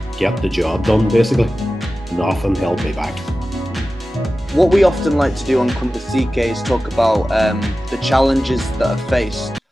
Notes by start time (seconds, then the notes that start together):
Already playing: E3 B3 C#4 F#4 E5 B5
0.03 closed hi-hat
0.12 E3 B3 C#4 F#4, open hi-hat
0.26 B2 F#3 B3 C#4 E4 F#4 D#5
0.37 E3 B3 C#4 E4 G#4 C#5, kick, closed hi-hat
0.50 C#2 B3 C#4 G#4, open hi-hat
0.61 C#2 E3 B3 C#4 G#4, open hi-hat
0.75 G#3 B3 C#4 E4 B4, kick
0.85 E3 G#3 B3 C#4 E4 G#4 B4, kick, clap, closed hi-hat
0.99 B3 C#4 G#4, closed hi-hat
1.10 B2 G#3 B3 C#4 E4 B4, open hi-hat
1.23 B3 C#4 G#4, closed hi-hat
1.34 G#2 F#3 G#3 B3 D#4 F#4 G#4 B4 G#5, kick, closed hi-hat
1.48 open hi-hat
1.58 G#2 F#3 G#3 B3 D#4 F#4 G#4 C#5, open hi-hat
1.82 F#3 B3 D#4 G#4, kick, clap, closed hi-hat
1.96 closed hi-hat
2.06 B3 D#4 G#4 D#5, open hi-hat
2.19 G#2 G#3 B3 D#4 E4 G#4
2.31 G#3 B3 D#4 E4 B4, muted fingered electric bass stroke, kick, closed hi-hat
2.44 D#2 D#4 G#4
2.54 G#2 G#3 B3 D#4 E4 G#4 B4, open hi-hat
2.78 G#3 B3 D#4 E4 G#4 B4, kick, clap, closed hi-hat
2.92 D#4 G#4, closed hi-hat
3.03 F#2 E3 B3 C#4 F#4 E5 B5, open hi-hat
3.17 closed hi-hat
3.28 F#2 F#3 B3 C#4 E4 C#5, kick, closed hi-hat
3.42 open hi-hat
3.51 F#2 E3 F#3 B3 C#4 E4 F#4 B4, open hi-hat
3.66 closed hi-hat
3.75 E3 B3 C#4 F#4, kick, clap, closed hi-hat
3.90 closed hi-hat
3.99 E3 B3 C#4 F#4, open hi-hat
4.13 B2 F#3 B3 C#4 E4 F#4 D#5, closed hi-hat
4.24 E3 B3 C#4 E4 G#4 C#5 B5, kick, closed hi-hat
4.37 C#2 B3 C#4 G#4, open hi-hat
4.48 C#2 E3 B3 C#4 G#4, clap, open hi-hat
4.62 G#3 B3 C#4 E4 B4, kick, closed hi-hat
4.72 E3 G#3 B3 C#4 E4 G#4 B4, kick, clap, closed hi-hat
4.86 B3 C#4 G#4, closed hi-hat
4.97 G#3 B3 C#4 E4 B4, muted fingered electric bass stroke, open hi-hat
5.10 E2 B3 C#4 G#4, closed hi-hat
5.21 G#2 F#3 G#3 B3 D#4 F#4 G#4 B4 G#5, kick, closed hi-hat, crash
5.35 open hi-hat
5.45 G#2 F#3 G#3 B3 D#4 F#4 G#4 C#5, open hi-hat
5.69 F#3 B3 D#4 G#4, kick, clap, closed hi-hat
5.84 closed hi-hat
5.93 B3 D#4 G#4 D#5, open hi-hat
6.07 G#2 G#3 B3 D#4 E4 G#4
6.18 G#3 B3 D#4 E4 B4, muted fingered electric bass stroke, kick, closed hi-hat
6.31 D#2 D#4 G#4
6.42 G#2 G#3 B3 D#4 E4 G#4 B4, open hi-hat
6.66 G#3 B3 D#4 E4 B4, kick, clap, closed hi-hat
6.79 D#4 G#4, closed hi-hat
6.90 F#2 E3 B3 C#4 F#4 E5 B5, open hi-hat
7.04 closed hi-hat
7.15 F#2 F#3 B3 C#4 E4 C#5, kick, closed hi-hat
7.29 open hi-hat
7.38 F#2 E3 F#3 B3 C#4 E4 F#4 B4, open hi-hat
7.63 E3 B3 C#4 F#4, kick, clap, closed hi-hat
7.77 closed hi-hat
7.87 E3 B3 C#4 F#4, open hi-hat
8.00 B2 F#3 B3 C#4 E4 F#4 D#5
8.11 E3 B3 C#4 E4 G#4 C#5, kick, closed hi-hat
8.25 C#2 B3 C#4 G#4, open hi-hat
8.35 C#2 E3 B3 C#4 G#4, open hi-hat
8.49 G#3 B3 C#4 E4 B4, kick
8.60 E3 G#3 B3 C#4 E4 G#4 B4, kick, clap, closed hi-hat
8.73 B3 C#4 G#4, closed hi-hat
8.84 B2 G#3 B3 C#4 E4 B4, open hi-hat
8.97 B3 C#4 G#4, closed hi-hat
9.08 G#2 F#3 G#3 B3 D#4 F#4 G#4 B4 G#5, kick, closed hi-hat
9.22 open hi-hat
9.32 G#2 F#3 G#3 B3 D#4 F#4 G#4 C#5, open hi-hat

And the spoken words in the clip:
get the job done, basically. Nothing held me back. What we often like to do on Kumbasike is talk about um, the challenges that are faced.